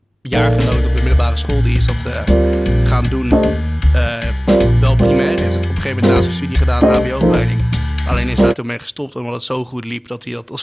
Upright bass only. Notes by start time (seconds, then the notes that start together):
0.32 A#1
0.71 C2
1.11 D2
1.49 A#1
1.88 D#2
2.27 D2
2.66 A#1
3.05 C2
3.44 D#2
3.83 D2
4.10 muted upright bass stroke
4.23 C2
4.61 A#1
4.99 D2
5.38 F2
5.77 G2
6.16 F2
6.56 D2
6.94 C2
7.34 A#1
7.73 D2
8.12 C2
8.51 A#1